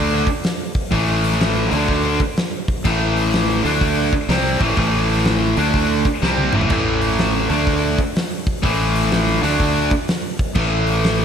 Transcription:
0.00 0.24 D2 loud
0.00 0.26 D3 medium
0.00 0.26 A3 medium
0.00 0.26 D4 loud
0.27 kick medium
0.27 open hi-hat medium
0.44 snare loud
0.44 open hi-hat medium
0.75 kick loud
0.75 open hi-hat medium
0.91 1.68 A1 medium
0.91 1.71 A2 loud
0.91 1.72 E3 loud
0.91 1.72 A3 loud
0.91 kick medium
0.91 open hi-hat medium
1.24 open hi-hat medium
1.33 snare soft
1.40 snare loud
1.40 open hi-hat medium
1.71 2.17 D2 medium
1.71 2.19 D3 medium
1.71 2.19 A3 loud
1.71 2.19 D4 loud
1.71 open hi-hat medium
1.88 kick medium
1.88 open hi-hat medium
2.20 kick medium
2.20 open hi-hat medium
2.36 snare loud
2.36 open hi-hat medium
2.68 kick loud
2.68 open hi-hat medium
2.84 3.61 A1 medium
2.84 3.63 A2 loud
2.84 3.64 E3 loud
2.84 3.63 A3 loud
2.84 kick medium
2.84 crash loud
3.16 open hi-hat medium
3.33 snare loud
3.33 open hi-hat medium
3.63 4.09 D2 loud
3.63 4.11 D3 medium
3.63 4.12 A3 loud
3.63 4.12 D4 loud
3.63 open hi-hat medium
3.81 kick medium
3.81 open hi-hat medium
4.13 kick loud
4.13 open hi-hat medium
4.29 4.58 C2 loud
4.29 4.60 C3 medium
4.29 4.60 G3 medium
4.29 4.60 C4 loud
4.29 snare loud
4.29 open hi-hat medium
4.60 4.76 A1 loud
4.60 4.76 A2 medium
4.60 4.76 E3 loud
4.60 4.77 A3 loud
4.60 kick loud
4.60 open hi-hat medium
4.77 5.53 A1 medium
4.77 5.56 A2 loud
4.77 5.56 E3 loud
4.77 5.56 A3 loud
4.77 kick loud
4.77 open hi-hat medium
5.08 open hi-hat medium
5.18 snare soft
5.25 snare loud
5.25 open hi-hat medium
5.57 6.02 D2 loud
5.57 6.04 D3 medium
5.57 6.05 A3 medium
5.57 6.05 D4 loud
5.57 open hi-hat medium
5.74 kick medium
5.74 open hi-hat medium
6.05 kick loud
6.05 open hi-hat medium
6.22 6.52 C2 loud
6.22 6.53 C3 loud
6.22 6.53 G3 medium
6.22 6.53 C4 medium
6.22 snare medium
6.38 high tom medium
6.53 6.70 A1 medium
6.53 6.69 A2 loud
6.53 6.70 E3 medium
6.53 6.71 A3 loud
6.53 mid tom loud
6.61 floor tom medium
6.70 7.46 A1 medium
6.70 7.49 A2 loud
6.70 7.50 E3 loud
6.70 7.49 A3 loud
6.70 kick loud
6.70 crash medium
7.01 open hi-hat medium
7.11 snare soft
7.18 snare loud
7.18 open hi-hat medium
7.50 7.95 D2 loud
7.50 7.97 D3 medium
7.50 7.98 A3 medium
7.50 7.98 D4 loud
7.50 open hi-hat medium
7.67 kick medium
7.67 open hi-hat medium
7.98 kick medium
7.98 open hi-hat medium
8.15 snare loud
8.15 open hi-hat medium
8.47 kick loud
8.47 open hi-hat medium
8.62 9.39 A1 medium
8.62 9.42 A2 loud
8.62 9.42 E3 loud
8.62 9.42 A3 loud
8.62 kick loud
8.62 open hi-hat medium
8.95 open hi-hat medium
9.04 snare soft
9.11 snare loud
9.11 open hi-hat medium
9.42 9.88 D2 loud
9.42 9.90 D3 medium
9.42 9.90 A3 medium
9.42 9.91 D4 loud
9.42 open hi-hat medium
9.59 kick medium
9.59 open hi-hat medium
9.91 kick medium
9.91 open hi-hat medium
10.08 snare loud
10.08 open hi-hat medium
10.39 kick loud
10.39 open hi-hat medium
10.55 11.24 A1 medium
10.55 11.24 A2 loud
10.55 11.24 E3 loud
10.55 11.24 A3 loud
10.55 kick loud
10.55 crash medium
10.87 open hi-hat medium
11.04 snare loud
11.04 open hi-hat medium

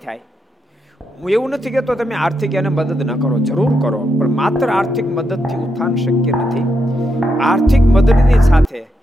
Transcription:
0.55 4.11 D3 medium
0.95 4.11 A3 medium
1.01 finger snap medium
1.17 5.40 C4 medium
1.23 finger snap medium
1.89 finger snap medium
2.02 8.65 F4 medium
2.78 finger snap loud
3.67 finger snap medium
4.11 7.67 C3 medium
4.51 7.67 A#3 medium
4.56 finger snap loud
4.78 finger snap medium
5.22 8.65 D#4 medium
5.45 finger snap medium
6.34 finger snap loud
7.23 finger snap medium
7.67 8.65 F1 medium
7.67 8.65 F3 medium
8.04 shaker medium
8.11 finger snap loud
8.33 finger snap medium
8.48 shaker soft

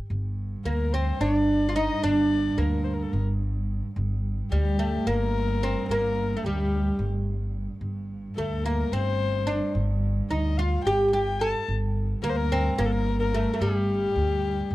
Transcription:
0.10 0.55 G1 medium
0.10 3.95 G2 medium
0.65 1.10 D2 medium
0.65 0.94 A#3 medium
0.65 0.94 A#4 medium
0.93 1.20 C4 medium
0.93 1.22 C5 medium
1.20 1.88 G1 medium
1.20 1.68 D4 medium
1.20 1.77 D5 medium
1.69 1.75 F4 medium
1.76 2.01 D#4 medium
1.76 2.05 D#5 medium
2.03 2.48 G1 medium
2.03 2.60 D4 medium
2.03 2.61 D5 medium
2.57 3.02 D2 medium
2.57 3.16 A#3 medium
2.57 2.86 A#4 medium
2.84 2.95 C5 medium
2.94 3.04 A#4 medium
3.03 3.14 A4 medium
3.12 3.80 G1 medium
3.12 3.21 A#4 medium
3.95 4.41 G1 medium
3.95 7.81 G2 medium
4.51 4.96 D2 medium
4.51 4.79 G3 medium
4.51 5.08 G4 medium
4.79 5.07 A3 medium
5.07 5.74 G1 medium
5.07 5.63 A#3 medium
5.07 5.88 A#4 medium
5.63 5.91 C4 medium
5.89 6.34 G1 medium
5.89 6.35 A#3 medium
5.89 6.38 A#4 medium
6.37 6.44 A3 medium
6.37 6.46 A4 soft
6.44 6.89 D2 medium
6.44 7.03 G3 medium
6.44 7.06 G4 medium
6.99 7.66 G1 medium
7.81 8.26 G1 medium
7.81 11.68 G2 medium
8.36 8.82 D2 medium
8.36 8.65 A3 medium
8.36 8.66 A4 medium
8.64 8.93 A#3 medium
8.64 8.94 A#4 medium
8.92 9.59 G1 medium
8.92 9.49 C4 medium
8.92 9.75 C5 medium
9.47 9.72 D4 medium
9.75 10.19 G1 medium
10.30 10.75 D2 medium
10.30 10.58 D#4 medium
10.30 10.59 D#5 medium
10.58 10.86 F4 medium
10.58 10.84 F5 medium
10.85 11.52 G1 medium
10.85 11.12 G4 medium
10.85 11.10 G5 medium
11.11 11.41 G4 medium
11.11 11.41 G5 medium
11.40 11.66 A4 medium
11.40 11.67 A5 medium
11.68 12.13 G1 medium
11.68 14.74 G2 medium
12.22 12.67 D2 medium
12.22 12.51 A#3 medium
12.22 12.31 A#4 medium
12.30 12.38 C5 medium
12.37 12.77 A#4 medium
12.52 12.79 C4 medium
12.78 13.45 G1 medium
12.78 13.34 A#3 medium
12.78 12.87 A#4 medium
12.86 12.93 A4 medium
12.92 13.19 A#4 medium
13.20 13.62 A#4 medium
13.34 13.52 A3 medium
13.54 13.60 A3 medium
13.60 14.05 G1 medium
13.60 14.74 G3 medium
13.60 14.74 G4 medium
14.16 14.60 D2 medium
14.70 14.74 G1 medium

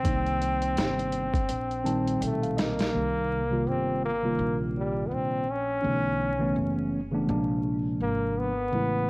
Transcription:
0.00 1.27 C3 medium
0.00 1.27 D#3 medium
0.00 2.23 C4 loud
0.05 0.74 C2 medium
0.05 1.28 G3 medium
0.05 1.28 A#3 medium
0.05 1.28 D#4 medium
0.05 kick medium
0.05 closed hi-hat medium
0.26 closed hi-hat soft
0.42 closed hi-hat medium
0.62 closed hi-hat medium
0.76 1.46 G1 medium
0.76 snare loud
0.76 closed hi-hat medium
0.99 closed hi-hat soft
1.12 closed hi-hat medium
1.34 kick medium
1.34 closed hi-hat soft
1.49 2.18 A#1 medium
1.49 closed hi-hat loud
1.71 closed hi-hat soft
1.84 2.80 A#2 medium
1.84 2.79 D#3 medium
1.84 2.79 G3 medium
1.84 2.79 C4 medium
1.84 2.80 D#4 medium
1.84 2.19 A5 medium
1.84 closed hi-hat medium
2.07 closed hi-hat soft
2.21 2.90 B1 medium
2.21 2.61 A3 medium
2.21 2.41 G5 medium
2.21 closed hi-hat loud
2.43 2.57 F5 medium
2.43 closed hi-hat soft
2.57 3.70 A#3 loud
2.57 2.91 D#5 medium
2.57 snare medium
2.57 closed hi-hat medium
2.79 snare medium
2.79 closed hi-hat medium
2.92 3.63 C2 medium
2.92 3.40 C3 medium
2.92 3.40 D#3 medium
2.92 3.41 G3 medium
2.92 3.41 A#3 medium
2.92 3.42 D#4 medium
3.50 4.09 C3 medium
3.50 4.09 D#3 medium
3.50 4.10 G3 medium
3.50 4.10 A#3 medium
3.50 4.10 F4 medium
3.67 4.35 G1 medium
3.67 4.04 C4 loud
4.05 4.60 A#3 medium
4.23 5.42 C3 medium
4.23 4.29 D3 soft
4.23 5.42 G3 medium
4.23 5.43 A#3 medium
4.23 5.43 F4 medium
4.30 5.46 D#3 medium
4.39 5.08 A#1 loud
4.77 5.09 G3 medium
5.07 5.15 B3 medium
5.11 5.80 A#1 medium
5.11 5.52 C4 loud
5.50 6.93 C#4 loud
5.82 6.53 B1 medium
5.82 6.31 D3 medium
5.82 6.30 E3 medium
5.82 6.30 A3 medium
5.82 6.30 B3 medium
5.82 6.29 C#4 medium
6.39 6.98 C#3 medium
6.39 6.98 E3 medium
6.39 6.99 A3 medium
6.39 6.99 B3 medium
6.39 6.99 C#4 loud
6.56 7.25 F#1 medium
7.11 7.27 C#3 medium
7.11 7.28 E3 medium
7.11 7.28 A3 medium
7.11 7.29 B3 medium
7.11 7.29 D4 medium
7.27 7.97 A#1 loud
7.27 8.50 C3 medium
7.27 8.50 F3 medium
7.27 8.51 G#3 medium
7.27 8.51 A#3 medium
7.27 8.52 D4 medium
8.01 8.69 G#1 medium
8.01 8.40 A#3 medium
8.38 9.09 B3 medium
8.72 9.09 A1 medium
8.72 9.09 C#3 medium
8.72 9.09 E3 medium
8.72 9.09 G#3 medium
8.72 9.09 A3 medium
8.72 9.09 E4 medium

